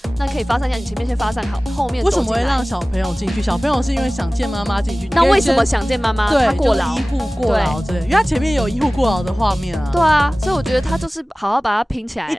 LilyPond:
<<
  \new Staff \with { instrumentName = "Synth arpeggio sound" } { \time 4/4 \key bes \minor \tempo 4 = 130 bes8 des'8 bes8 bes8 des'8 bes8 bes8 des'8 | bes8 bes8 des'8 bes8 bes8 des'8 bes8 bes8 | des'8 bes8 bes8 des'8 bes8 bes8 des'8 bes8 | bes8 des'8 bes8 bes8 des'8 bes8 bes8 des'8 |
ges8 a8 ges8 ges8 a8 ges8 ges8 a8 | ges8 ges8 a8 ges8 ges8 a8 ges8 ges8 | }
  \new Staff \with { instrumentName = "808-style bass" } { \clef bass \time 4/4 \key bes \minor r16 bes,,16 bes,,16 bes,,16 r16 bes,,16 r16 bes,,16 r16 bes,,16 bes,,16 bes,,16 r16 bes,,16 bes,,16 bes,,16 | r16 bes,,16 bes,,16 bes,,16 r16 bes,,16 r16 bes,,16 r16 bes,,16 bes,,16 bes,,16 r16 bes,,16 bes,,16 bes,,16 | r16 bes,,16 bes,,16 bes,,16 r16 bes,,16 r16 bes,,16 r16 bes,,16 bes,,16 bes,,16 r16 bes,,16 bes,,16 bes,,16 | r16 bes,,16 bes,,16 bes,,16 r16 bes,,16 r16 bes,,16 r16 bes,,16 bes,,16 bes,,16 r16 bes,,16 bes,,16 bes,,16 |
r16 ges,,16 ges,,16 ges,,16 r16 ges,,16 r16 ges,,16 r16 ges,,16 ges,,16 ges,,16 r16 ges,,16 ges,,16 ges,,16 | r16 ges,,16 ges,,16 ges,,16 r16 ges,,16 r16 ges,,16 r16 ges,,16 ges,,16 ges,,16 r16 ges,,16 ges,,16 ges,,16 | }
  \new DrumStaff \with { instrumentName = "Drums" } \drummode { \time 4/4 <hh bd>16 hh16 hho16 hh16 <hh bd>16 hh16 hho16 hh16 <hh bd>16 hh16 hho16 hh16 <hh bd sn>16 hh16 hho16 hh16 | <hh bd>16 hh16 hho16 hh16 <hh bd>16 hh16 hho16 hh16 <hh bd>16 hh16 hho16 hh16 <hh bd sn>16 hh16 hho16 hh16 | <hh bd>16 hh16 hho16 hh16 <hh bd>16 hh16 hho16 hh16 <hh bd>16 hh16 hho16 hh16 <hh bd sn>16 hh16 hho16 hh16 | <hh bd>16 hh16 hho16 hh16 <hh bd>16 hh16 hho16 hh16 <hh bd>16 hh16 hho16 hh16 <hh bd sn>16 hh16 hho16 hh16 |
<hh bd toml>16 hh16 <hho toml>16 hh16 <hh bd>16 <hh toml>16 hho16 <hh toml>16 <hh bd>16 hh16 <hho toml>16 hh16 <hh bd sn toml>16 hh16 hho16 <hh toml>16 | <hh bd>16 <hh toml>16 hho16 hh16 <hh bd toml>16 hh16 <hho toml>16 hh16 <hh bd>16 <hh toml>16 hho16 <hh toml>16 <hh bd sn>16 hh16 <hho toml>16 hh16 | }
>>